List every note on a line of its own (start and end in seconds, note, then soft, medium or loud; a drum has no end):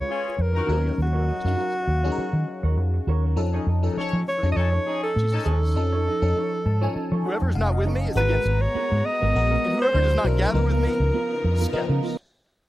0.00 0.71 G#3 medium
0.00 0.69 C#4 medium
0.00 0.71 F4 medium
0.00 0.69 A#4 medium
0.00 0.70 B4 medium
0.00 0.43 C#5 medium
0.00 0.73 C#5 medium
0.08 0.33 C#4 loud
0.08 0.25 F4 medium
0.08 0.33 F4 medium
0.08 0.24 G#4 medium
0.08 0.33 G#4 loud
0.08 0.22 C#5 medium
0.24 muted clean electric guitar stroke soft
0.37 0.59 F2 medium
0.37 muted clean electric guitar stroke soft
0.41 1.00 A#4 medium
0.53 0.79 D#4 medium
0.53 0.79 F#4 medium
0.53 0.79 A#4 loud
0.53 muted clean electric guitar stroke medium
0.67 0.89 D#2 medium
0.67 1.34 F#3 medium
0.67 1.35 C#4 medium
0.67 1.35 D#4 medium
0.67 0.84 F#4 medium
0.67 0.83 A#4 medium
0.67 1.35 A#4 medium
0.67 0.82 C#5 medium
0.83 0.95 F#4 soft
0.83 0.96 A#4 medium
0.83 0.97 C#5 medium
0.97 1.30 D#2 loud
0.97 muted clean electric guitar stroke soft
1.02 3.05 F#4 loud
1.13 1.26 F#4 medium
1.13 1.27 A#4 medium
1.13 1.28 C#5 medium
1.27 1.44 F#4 medium
1.27 1.44 A#4 medium
1.27 1.43 D#5 medium
1.43 1.54 F#2 medium
1.43 1.97 F#3 medium
1.43 1.97 C#4 medium
1.43 1.97 D#4 medium
1.43 1.97 F5 medium
1.43 muted clean electric guitar stroke medium
1.57 1.78 F#4 medium
1.57 1.74 A#4 medium
1.57 1.72 C#5 medium
1.74 muted clean electric guitar stroke soft
1.87 2.08 D#2 medium
1.87 muted clean electric guitar stroke soft
2.04 3.08 F#3 medium
2.04 3.08 C#4 medium
2.04 3.08 D#4 medium
2.04 2.16 F#4 medium
2.04 2.11 G#4 medium
2.04 2.17 A#4 medium
2.04 2.18 C#5 medium
2.12 3.12 A#4 medium
2.17 2.38 F#4 medium
2.17 2.34 A#4 medium
2.17 2.32 C#5 medium
2.17 muted fingered electric bass stroke soft
2.33 2.43 D#3 medium
2.33 muted clean electric guitar stroke soft
2.48 muted clean electric guitar stroke soft
2.63 2.77 D#2 medium
2.63 2.76 F#4 soft
2.63 2.77 A#4 medium
2.63 2.78 C#5 medium
2.77 2.98 F2 loud
2.77 muted clean electric guitar stroke soft
2.94 muted clean electric guitar stroke soft
3.07 3.37 D#2 medium
3.07 3.25 F#4 medium
3.07 3.24 A#4 medium
3.07 3.23 C#5 loud
3.24 3.38 F#4 medium
3.24 3.38 A#4 soft
3.24 3.38 C#5 medium
3.36 3.57 F2 loud
3.36 3.77 F3 medium
3.36 3.77 C#4 medium
3.36 3.77 D#4 medium
3.36 3.77 A4 loud
3.36 muted clean electric guitar stroke soft
3.53 3.64 C#4 medium
3.53 3.64 D#4 medium
3.53 3.66 D#4 medium
3.53 3.64 G#4 medium
3.53 3.67 A4 medium
3.53 3.69 C#5 medium
3.67 3.87 F2 medium
3.67 3.84 D#4 medium
3.67 3.84 A4 medium
3.67 3.84 D#5 medium
3.83 4.35 F3 medium
3.83 4.35 C#4 medium
3.83 3.95 C#4 medium
3.83 4.35 D#4 medium
3.83 3.95 D#4 medium
3.83 4.35 A4 medium
3.83 3.95 A4 medium
3.83 muted clean electric guitar stroke medium
3.97 4.21 C#4 loud
3.97 4.18 D#4 medium
3.97 4.21 A4 loud
3.97 4.14 A4 medium
3.97 4.21 C#5 loud
3.97 4.12 C#5 medium
3.97 muted fingered electric bass stroke soft
4.13 4.23 F3 medium
4.13 muted clean electric guitar stroke soft
4.28 4.50 C#5 loud
4.28 muted clean electric guitar stroke soft
4.42 4.53 F2 medium
4.42 5.46 F3 medium
4.42 5.47 C#4 medium
4.42 5.47 D#4 medium
4.42 4.55 D#4 soft
4.42 5.47 A4 medium
4.42 4.56 A4 medium
4.42 4.57 C#5 medium
4.52 4.69 D#4 medium
4.52 4.69 A4 loud
4.52 4.58 D#5 medium
4.56 4.77 F2 loud
4.56 4.69 C#4 medium
4.56 5.03 C#5 loud
4.56 muted clean electric guitar stroke soft
4.72 4.85 D#4 medium
4.72 4.86 A4 medium
4.72 4.86 C#5 medium
4.86 5.11 C#4 medium
4.86 5.03 D#4 medium
4.86 5.11 D#4 loud
4.86 5.11 G#4 loud
4.86 5.02 A4 medium
4.86 5.01 C#5 medium
5.02 5.44 A4 loud
5.02 muted clean electric guitar stroke soft
5.15 5.37 A2 loud
5.15 muted clean electric guitar stroke soft
5.32 5.56 C#4 medium
5.32 5.57 D#4 medium
5.32 5.57 A4 loud
5.32 muted clean electric guitar stroke soft
5.45 5.76 D#2 medium
5.45 5.62 D#4 medium
5.45 7.51 A4 medium
5.45 5.62 A4 medium
5.45 5.60 C#5 medium
5.62 5.74 D#4 soft
5.62 5.75 A4 medium
5.62 5.76 C#5 medium
5.76 6.07 F2 loud
5.76 6.16 F3 medium
5.76 6.16 C#4 medium
5.76 6.16 D#4 medium
5.76 6.17 A4 medium
5.76 muted clean electric guitar stroke soft
5.93 6.05 D#4 medium
5.93 6.06 A4 medium
5.93 6.08 C#5 medium
6.06 6.23 D#4 medium
6.06 6.22 A4 medium
6.06 6.22 D#5 medium
6.22 6.32 F2 medium
6.22 6.74 F3 medium
6.22 6.74 C#4 medium
6.22 6.74 D#4 medium
6.22 6.74 A4 medium
6.22 muted clean electric guitar stroke soft
6.36 6.57 D#4 medium
6.36 6.53 A4 medium
6.36 6.51 C#5 medium
6.53 muted clean electric guitar stroke soft
6.66 6.86 G#2 medium
6.66 6.81 A5 medium
6.66 muted clean electric guitar stroke soft
6.81 7.85 F3 medium
6.81 7.86 C#4 medium
6.81 7.86 D#4 medium
6.81 6.95 D#4 soft
6.81 6.96 A4 medium
6.81 6.96 C#5 medium
6.81 7.86 G#5 medium
6.96 7.24 A5 medium
6.96 muted fingered electric bass stroke soft
6.96 muted clean electric guitar stroke soft
7.12 7.21 F3 medium
7.12 7.24 D#4 medium
7.12 7.25 A4 medium
7.12 7.26 C#5 medium
7.25 7.42 D#4 medium
7.25 7.42 A4 medium
7.25 7.41 C#5 medium
7.25 7.54 F#5 medium
7.42 7.57 F2 medium
7.42 muted clean electric guitar stroke soft
7.55 7.86 F1 medium
7.55 7.71 F5 medium
7.72 8.12 D#5 medium
7.72 muted clean electric guitar stroke soft
7.85 8.07 F#1 medium
7.85 8.06 D#4 medium
7.85 8.02 A4 medium
7.85 8.00 C#5 medium
8.01 muted clean electric guitar stroke soft
8.14 8.36 G#1 loud
8.14 9.93 G#3 medium
8.14 9.21 G#3 medium
8.14 9.92 B3 medium
8.14 9.21 B3 medium
8.14 10.52 F#4 medium
8.14 9.21 F#4 medium
8.14 8.63 B4 loud
8.14 9.93 A#5 medium
8.14 9.22 A#5 medium
8.14 muted clean electric guitar stroke soft
8.31 8.44 B3 medium
8.31 8.45 F#4 medium
8.31 8.47 A#4 medium
8.45 8.66 G#1 medium
8.45 8.61 F#4 medium
8.61 9.07 C#5 loud
8.61 muted clean electric guitar stroke soft
8.75 8.96 B3 medium
8.75 8.92 F#4 medium
8.75 8.90 A#4 medium
8.75 muted fingered electric bass stroke soft
8.91 9.01 G#2 medium
8.91 muted clean electric guitar stroke medium
9.05 9.81 D#5 loud
9.05 muted clean electric guitar stroke soft
9.22 9.31 G#1 medium
9.22 9.34 B3 medium
9.22 9.35 F#4 medium
9.22 9.35 A#4 medium
9.35 9.55 A#1 medium
9.35 9.95 G#3 medium
9.35 9.95 B3 medium
9.35 9.95 F#4 medium
9.35 9.95 A#4 medium
9.35 muted clean electric guitar stroke soft
9.51 9.64 B3 medium
9.51 9.65 F#4 medium
9.51 9.66 A#4 medium
9.65 9.81 B3 medium
9.65 9.82 F#4 medium
9.65 9.80 A#4 medium
9.82 10.29 C5 loud
9.82 muted clean electric guitar stroke soft
9.94 10.15 D2 medium
9.94 10.54 D3 medium
9.94 10.21 F#3 medium
9.94 10.54 C4 medium
9.94 10.21 D4 medium
9.94 10.21 E4 medium
9.94 10.54 E4 medium
9.94 10.21 C5 medium
9.94 muted clean electric guitar stroke soft
10.11 muted clean electric guitar stroke soft
10.23 10.45 B1 medium
10.23 10.50 F#3 medium
10.23 10.50 D4 medium
10.23 10.51 E4 medium
10.23 12.05 A#4 loud
10.23 10.51 C5 medium
10.41 muted clean electric guitar stroke soft
10.53 10.85 C#2 loud
10.53 12.17 C#3 medium
10.53 11.60 F3 medium
10.53 12.17 B3 medium
10.53 11.60 B3 medium
10.53 12.17 D#4 medium
10.53 11.60 D#4 medium
10.53 12.17 F4 medium
10.53 12.17 A#4 medium
10.53 11.60 A#4 medium
10.53 muted clean electric guitar stroke soft
10.70 10.83 B3 medium
10.70 10.84 F4 medium
10.70 10.86 A#4 medium
10.84 11.01 B3 medium
10.84 11.00 F4 medium
10.84 11.00 B4 medium
11.00 11.09 C#2 loud
11.00 muted clean electric guitar stroke soft
11.14 11.34 B3 medium
11.14 11.30 F4 medium
11.14 11.29 A#4 medium
11.30 muted clean electric guitar stroke soft
11.44 11.65 F2 medium
11.44 muted clean electric guitar stroke soft
11.59 11.72 B3 medium
11.59 11.72 F4 medium
11.59 11.73 A#4 medium
11.73 12.17 F3 loud
11.73 12.17 B3 medium
11.73 12.17 D#4 medium
11.73 12.17 A#4 medium
11.73 muted clean electric guitar stroke soft
11.73 muted fingered electric bass stroke soft
11.88 11.99 C#3 medium
11.88 12.01 B3 medium
11.88 12.02 F4 medium
11.88 12.03 A#4 medium
12.02 12.17 B3 medium
12.02 12.17 F4 medium
12.02 12.17 A#4 medium